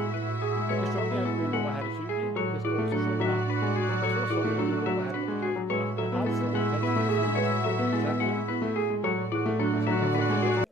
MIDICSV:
0, 0, Header, 1, 7, 480
1, 0, Start_track
1, 0, Tempo, 555556
1, 607, Time_signature, 3, 2, 24, 8
1, 9194, End_track
2, 0, Start_track
2, 0, Title_t, "Clean electric guitar"
2, 0, Program_c, 0, 27
2, 119, Note_on_c, 0, 71, 65
2, 281, Note_off_c, 0, 71, 0
2, 360, Note_on_c, 0, 68, 63
2, 521, Note_off_c, 0, 68, 0
2, 598, Note_on_c, 0, 73, 90
2, 760, Note_off_c, 0, 73, 0
2, 848, Note_on_c, 0, 76, 67
2, 1004, Note_off_c, 0, 76, 0
2, 1083, Note_on_c, 0, 69, 70
2, 1242, Note_off_c, 0, 69, 0
2, 1324, Note_on_c, 0, 78, 78
2, 1482, Note_off_c, 0, 78, 0
2, 1567, Note_on_c, 0, 71, 77
2, 1724, Note_off_c, 0, 71, 0
2, 1807, Note_on_c, 0, 68, 71
2, 1963, Note_off_c, 0, 68, 0
2, 2043, Note_on_c, 0, 73, 91
2, 2202, Note_off_c, 0, 73, 0
2, 2287, Note_on_c, 0, 74, 75
2, 2443, Note_off_c, 0, 74, 0
2, 2524, Note_on_c, 0, 69, 75
2, 2682, Note_off_c, 0, 69, 0
2, 2775, Note_on_c, 0, 76, 90
2, 2926, Note_off_c, 0, 76, 0
2, 3021, Note_on_c, 0, 71, 75
2, 3168, Note_off_c, 0, 71, 0
2, 3246, Note_on_c, 0, 68, 73
2, 3403, Note_off_c, 0, 68, 0
2, 3487, Note_on_c, 0, 73, 100
2, 3643, Note_off_c, 0, 73, 0
2, 3719, Note_on_c, 0, 74, 73
2, 3881, Note_off_c, 0, 74, 0
2, 3966, Note_on_c, 0, 69, 78
2, 4123, Note_off_c, 0, 69, 0
2, 4198, Note_on_c, 0, 76, 88
2, 4360, Note_off_c, 0, 76, 0
2, 4441, Note_on_c, 0, 71, 77
2, 4601, Note_off_c, 0, 71, 0
2, 4687, Note_on_c, 0, 68, 75
2, 4843, Note_off_c, 0, 68, 0
2, 4924, Note_on_c, 0, 73, 99
2, 5082, Note_off_c, 0, 73, 0
2, 5168, Note_on_c, 0, 76, 75
2, 5324, Note_off_c, 0, 76, 0
2, 5411, Note_on_c, 0, 69, 78
2, 5565, Note_off_c, 0, 69, 0
2, 5660, Note_on_c, 0, 78, 92
2, 5808, Note_off_c, 0, 78, 0
2, 5900, Note_on_c, 0, 71, 80
2, 6048, Note_off_c, 0, 71, 0
2, 6125, Note_on_c, 0, 68, 76
2, 6283, Note_off_c, 0, 68, 0
2, 6353, Note_on_c, 0, 73, 102
2, 6518, Note_off_c, 0, 73, 0
2, 6602, Note_on_c, 0, 76, 81
2, 6761, Note_off_c, 0, 76, 0
2, 6848, Note_on_c, 0, 69, 82
2, 7004, Note_off_c, 0, 69, 0
2, 7086, Note_on_c, 0, 78, 93
2, 7243, Note_off_c, 0, 78, 0
2, 7330, Note_on_c, 0, 71, 89
2, 7485, Note_off_c, 0, 71, 0
2, 7566, Note_on_c, 0, 68, 77
2, 7723, Note_off_c, 0, 68, 0
2, 7812, Note_on_c, 0, 73, 96
2, 7965, Note_off_c, 0, 73, 0
2, 8050, Note_on_c, 0, 74, 81
2, 8204, Note_off_c, 0, 74, 0
2, 8291, Note_on_c, 0, 69, 86
2, 8445, Note_off_c, 0, 69, 0
2, 8524, Note_on_c, 0, 76, 91
2, 8682, Note_off_c, 0, 76, 0
2, 8765, Note_on_c, 0, 71, 89
2, 8923, Note_off_c, 0, 71, 0
2, 9007, Note_on_c, 0, 68, 76
2, 9163, Note_off_c, 0, 68, 0
2, 9194, End_track
3, 0, Start_track
3, 0, Title_t, "String section"
3, 0, Program_c, 1, 48
3, 0, Note_on_c, 1, 66, 74
3, 0, Note_on_c, 1, 76, 71
3, 1889, Note_off_c, 1, 76, 0
3, 1890, Note_off_c, 1, 66, 0
3, 2040, Note_on_c, 1, 66, 83
3, 2042, Note_on_c, 1, 74, 81
3, 4769, Note_off_c, 1, 66, 0
3, 4770, Note_off_c, 1, 74, 0
3, 4916, Note_on_c, 1, 76, 92
3, 4918, Note_on_c, 1, 66, 89
3, 7647, Note_off_c, 1, 76, 0
3, 7648, Note_off_c, 1, 66, 0
3, 7798, Note_on_c, 1, 66, 90
3, 7801, Note_on_c, 1, 74, 87
3, 9194, Note_off_c, 1, 66, 0
3, 9194, Note_off_c, 1, 74, 0
3, 9194, End_track
4, 0, Start_track
4, 0, Title_t, "Marimba"
4, 0, Program_c, 2, 12
4, 126, Note_on_c, 2, 64, 66
4, 283, Note_off_c, 2, 64, 0
4, 363, Note_on_c, 2, 68, 81
4, 522, Note_off_c, 2, 68, 0
4, 603, Note_on_c, 2, 71, 67
4, 762, Note_off_c, 2, 71, 0
4, 843, Note_on_c, 2, 69, 73
4, 1002, Note_off_c, 2, 69, 0
4, 1082, Note_on_c, 2, 64, 83
4, 1242, Note_off_c, 2, 64, 0
4, 1325, Note_on_c, 2, 68, 71
4, 1483, Note_off_c, 2, 68, 0
4, 1567, Note_on_c, 2, 64, 71
4, 1723, Note_off_c, 2, 64, 0
4, 1806, Note_on_c, 2, 68, 87
4, 1963, Note_off_c, 2, 68, 0
4, 2045, Note_on_c, 2, 69, 71
4, 2203, Note_off_c, 2, 69, 0
4, 2287, Note_on_c, 2, 68, 72
4, 2443, Note_off_c, 2, 68, 0
4, 2523, Note_on_c, 2, 62, 88
4, 2682, Note_off_c, 2, 62, 0
4, 2763, Note_on_c, 2, 66, 77
4, 2922, Note_off_c, 2, 66, 0
4, 3002, Note_on_c, 2, 62, 75
4, 3162, Note_off_c, 2, 62, 0
4, 3242, Note_on_c, 2, 66, 88
4, 3402, Note_off_c, 2, 66, 0
4, 3482, Note_on_c, 2, 69, 77
4, 3642, Note_off_c, 2, 69, 0
4, 3725, Note_on_c, 2, 68, 75
4, 3883, Note_off_c, 2, 68, 0
4, 3962, Note_on_c, 2, 62, 94
4, 4122, Note_off_c, 2, 62, 0
4, 4202, Note_on_c, 2, 66, 75
4, 4362, Note_off_c, 2, 66, 0
4, 4443, Note_on_c, 2, 62, 77
4, 4602, Note_off_c, 2, 62, 0
4, 4683, Note_on_c, 2, 66, 94
4, 4842, Note_off_c, 2, 66, 0
4, 4922, Note_on_c, 2, 71, 76
4, 5082, Note_off_c, 2, 71, 0
4, 5161, Note_on_c, 2, 69, 78
4, 5321, Note_off_c, 2, 69, 0
4, 5399, Note_on_c, 2, 64, 98
4, 5561, Note_off_c, 2, 64, 0
4, 5643, Note_on_c, 2, 68, 88
4, 5802, Note_off_c, 2, 68, 0
4, 5882, Note_on_c, 2, 64, 82
4, 6041, Note_off_c, 2, 64, 0
4, 6125, Note_on_c, 2, 68, 103
4, 6283, Note_off_c, 2, 68, 0
4, 6367, Note_on_c, 2, 71, 83
4, 6523, Note_off_c, 2, 71, 0
4, 6609, Note_on_c, 2, 69, 81
4, 6764, Note_off_c, 2, 69, 0
4, 6847, Note_on_c, 2, 64, 96
4, 7003, Note_off_c, 2, 64, 0
4, 7089, Note_on_c, 2, 68, 83
4, 7244, Note_off_c, 2, 68, 0
4, 7327, Note_on_c, 2, 64, 81
4, 7483, Note_off_c, 2, 64, 0
4, 7566, Note_on_c, 2, 68, 98
4, 7723, Note_off_c, 2, 68, 0
4, 7806, Note_on_c, 2, 69, 74
4, 7963, Note_off_c, 2, 69, 0
4, 8050, Note_on_c, 2, 68, 75
4, 8204, Note_off_c, 2, 68, 0
4, 8289, Note_on_c, 2, 62, 104
4, 8444, Note_off_c, 2, 62, 0
4, 8528, Note_on_c, 2, 66, 81
4, 8684, Note_off_c, 2, 66, 0
4, 8766, Note_on_c, 2, 62, 78
4, 8923, Note_off_c, 2, 62, 0
4, 9008, Note_on_c, 2, 66, 97
4, 9164, Note_off_c, 2, 66, 0
4, 9194, End_track
5, 0, Start_track
5, 0, Title_t, "Oboe"
5, 0, Program_c, 3, 68
5, 0, Note_on_c, 3, 64, 75
5, 99, Note_off_c, 3, 64, 0
5, 186, Note_on_c, 3, 64, 75
5, 356, Note_off_c, 3, 64, 0
5, 434, Note_on_c, 3, 64, 82
5, 605, Note_off_c, 3, 64, 0
5, 674, Note_on_c, 3, 64, 76
5, 849, Note_off_c, 3, 64, 0
5, 931, Note_on_c, 3, 64, 74
5, 1104, Note_off_c, 3, 64, 0
5, 1176, Note_on_c, 3, 64, 66
5, 1351, Note_off_c, 3, 64, 0
5, 1431, Note_on_c, 3, 64, 59
5, 1605, Note_off_c, 3, 64, 0
5, 1682, Note_on_c, 3, 64, 43
5, 1856, Note_off_c, 3, 64, 0
5, 2044, Note_on_c, 3, 66, 47
5, 2221, Note_off_c, 3, 66, 0
5, 2295, Note_on_c, 3, 66, 57
5, 2472, Note_off_c, 3, 66, 0
5, 2545, Note_on_c, 3, 66, 76
5, 2722, Note_off_c, 3, 66, 0
5, 2803, Note_on_c, 3, 66, 84
5, 2978, Note_off_c, 3, 66, 0
5, 3052, Note_on_c, 3, 66, 88
5, 3227, Note_off_c, 3, 66, 0
5, 3300, Note_on_c, 3, 66, 86
5, 3476, Note_off_c, 3, 66, 0
5, 3550, Note_on_c, 3, 66, 92
5, 3727, Note_off_c, 3, 66, 0
5, 3803, Note_on_c, 3, 66, 78
5, 3979, Note_off_c, 3, 66, 0
5, 4057, Note_on_c, 3, 66, 70
5, 4232, Note_off_c, 3, 66, 0
5, 4312, Note_on_c, 3, 66, 64
5, 4485, Note_off_c, 3, 66, 0
5, 4570, Note_on_c, 3, 66, 45
5, 4741, Note_off_c, 3, 66, 0
5, 4931, Note_on_c, 3, 64, 50
5, 5106, Note_off_c, 3, 64, 0
5, 5188, Note_on_c, 3, 64, 59
5, 5360, Note_off_c, 3, 64, 0
5, 5432, Note_on_c, 3, 64, 74
5, 5607, Note_off_c, 3, 64, 0
5, 5686, Note_on_c, 3, 64, 91
5, 5859, Note_off_c, 3, 64, 0
5, 5933, Note_on_c, 3, 64, 92
5, 6108, Note_off_c, 3, 64, 0
5, 6181, Note_on_c, 3, 64, 91
5, 6357, Note_off_c, 3, 64, 0
5, 6442, Note_on_c, 3, 64, 100
5, 6614, Note_off_c, 3, 64, 0
5, 6688, Note_on_c, 3, 64, 88
5, 6862, Note_off_c, 3, 64, 0
5, 6936, Note_on_c, 3, 64, 72
5, 7111, Note_off_c, 3, 64, 0
5, 7187, Note_on_c, 3, 64, 66
5, 7362, Note_off_c, 3, 64, 0
5, 7438, Note_on_c, 3, 64, 52
5, 7613, Note_off_c, 3, 64, 0
5, 7810, Note_on_c, 3, 66, 52
5, 7985, Note_off_c, 3, 66, 0
5, 8066, Note_on_c, 3, 66, 66
5, 8239, Note_off_c, 3, 66, 0
5, 8316, Note_on_c, 3, 66, 78
5, 8489, Note_off_c, 3, 66, 0
5, 8558, Note_on_c, 3, 66, 96
5, 8735, Note_off_c, 3, 66, 0
5, 8806, Note_on_c, 3, 66, 92
5, 8984, Note_off_c, 3, 66, 0
5, 9073, Note_on_c, 3, 66, 91
5, 9194, Note_off_c, 3, 66, 0
5, 9194, End_track
6, 0, Start_track
6, 0, Title_t, "Grand piano"
6, 0, Program_c, 4, 0
6, 483, Note_on_c, 4, 56, 64
6, 590, Note_off_c, 4, 56, 0
6, 603, Note_on_c, 4, 56, 84
6, 762, Note_off_c, 4, 56, 0
6, 839, Note_on_c, 4, 54, 67
6, 960, Note_on_c, 4, 59, 94
6, 1001, Note_off_c, 4, 54, 0
6, 1082, Note_on_c, 4, 56, 62
6, 1121, Note_off_c, 4, 59, 0
6, 1201, Note_on_c, 4, 59, 71
6, 1242, Note_off_c, 4, 56, 0
6, 1326, Note_on_c, 4, 56, 88
6, 1361, Note_off_c, 4, 59, 0
6, 1483, Note_off_c, 4, 56, 0
6, 1922, Note_on_c, 4, 56, 70
6, 2038, Note_on_c, 4, 54, 87
6, 2082, Note_off_c, 4, 56, 0
6, 2200, Note_off_c, 4, 54, 0
6, 2285, Note_on_c, 4, 52, 76
6, 2404, Note_on_c, 4, 57, 95
6, 2443, Note_off_c, 4, 52, 0
6, 2523, Note_on_c, 4, 54, 68
6, 2562, Note_off_c, 4, 57, 0
6, 2644, Note_on_c, 4, 57, 69
6, 2682, Note_off_c, 4, 54, 0
6, 2764, Note_on_c, 4, 54, 86
6, 2802, Note_off_c, 4, 57, 0
6, 2922, Note_off_c, 4, 54, 0
6, 3127, Note_on_c, 4, 56, 85
6, 3283, Note_off_c, 4, 56, 0
6, 3363, Note_on_c, 4, 54, 78
6, 3464, Note_off_c, 4, 54, 0
6, 3477, Note_on_c, 4, 54, 92
6, 3640, Note_off_c, 4, 54, 0
6, 3716, Note_on_c, 4, 52, 78
6, 3840, Note_on_c, 4, 57, 92
6, 3880, Note_off_c, 4, 52, 0
6, 3960, Note_on_c, 4, 54, 77
6, 4001, Note_off_c, 4, 57, 0
6, 4078, Note_on_c, 4, 57, 74
6, 4121, Note_off_c, 4, 54, 0
6, 4202, Note_on_c, 4, 54, 90
6, 4240, Note_off_c, 4, 57, 0
6, 4362, Note_off_c, 4, 54, 0
6, 4562, Note_on_c, 4, 56, 90
6, 4722, Note_off_c, 4, 56, 0
6, 4801, Note_on_c, 4, 54, 73
6, 4925, Note_on_c, 4, 56, 89
6, 4961, Note_off_c, 4, 54, 0
6, 5083, Note_off_c, 4, 56, 0
6, 5169, Note_on_c, 4, 54, 75
6, 5289, Note_on_c, 4, 59, 98
6, 5324, Note_off_c, 4, 54, 0
6, 5409, Note_on_c, 4, 56, 75
6, 5444, Note_off_c, 4, 59, 0
6, 5531, Note_on_c, 4, 59, 81
6, 5564, Note_off_c, 4, 56, 0
6, 5652, Note_on_c, 4, 56, 97
6, 5685, Note_off_c, 4, 59, 0
6, 5805, Note_off_c, 4, 56, 0
6, 5895, Note_on_c, 4, 59, 80
6, 6015, Note_on_c, 4, 57, 99
6, 6046, Note_off_c, 4, 59, 0
6, 6166, Note_off_c, 4, 57, 0
6, 6253, Note_on_c, 4, 56, 78
6, 6361, Note_off_c, 4, 56, 0
6, 6374, Note_on_c, 4, 56, 90
6, 6526, Note_off_c, 4, 56, 0
6, 6608, Note_on_c, 4, 54, 78
6, 6729, Note_on_c, 4, 59, 101
6, 6764, Note_off_c, 4, 54, 0
6, 6851, Note_on_c, 4, 56, 79
6, 6884, Note_off_c, 4, 59, 0
6, 6967, Note_on_c, 4, 59, 80
6, 7005, Note_off_c, 4, 56, 0
6, 7087, Note_on_c, 4, 56, 90
6, 7123, Note_off_c, 4, 59, 0
6, 7244, Note_off_c, 4, 56, 0
6, 7329, Note_on_c, 4, 59, 72
6, 7445, Note_on_c, 4, 57, 94
6, 7484, Note_off_c, 4, 59, 0
6, 7603, Note_off_c, 4, 57, 0
6, 7691, Note_on_c, 4, 56, 76
6, 7808, Note_on_c, 4, 54, 92
6, 7845, Note_off_c, 4, 56, 0
6, 7964, Note_off_c, 4, 54, 0
6, 8051, Note_on_c, 4, 52, 84
6, 8170, Note_on_c, 4, 57, 105
6, 8205, Note_off_c, 4, 52, 0
6, 8289, Note_on_c, 4, 54, 78
6, 8325, Note_off_c, 4, 57, 0
6, 8410, Note_on_c, 4, 57, 82
6, 8444, Note_off_c, 4, 54, 0
6, 8531, Note_on_c, 4, 54, 91
6, 8564, Note_off_c, 4, 57, 0
6, 8655, Note_on_c, 4, 50, 85
6, 8685, Note_off_c, 4, 54, 0
6, 8773, Note_on_c, 4, 57, 74
6, 8806, Note_off_c, 4, 50, 0
6, 8895, Note_on_c, 4, 56, 98
6, 8926, Note_off_c, 4, 57, 0
6, 9046, Note_off_c, 4, 56, 0
6, 9131, Note_on_c, 4, 54, 82
6, 9194, Note_off_c, 4, 54, 0
6, 9194, End_track
7, 0, Start_track
7, 0, Title_t, "Double bass"
7, 0, Program_c, 5, 43
7, 0, Note_on_c, 5, 45, 67
7, 1917, Note_off_c, 5, 45, 0
7, 2045, Note_on_c, 5, 45, 72
7, 4796, Note_off_c, 5, 45, 0
7, 4924, Note_on_c, 5, 45, 77
7, 7675, Note_off_c, 5, 45, 0
7, 7812, Note_on_c, 5, 45, 79
7, 9194, Note_off_c, 5, 45, 0
7, 9194, End_track
0, 0, End_of_file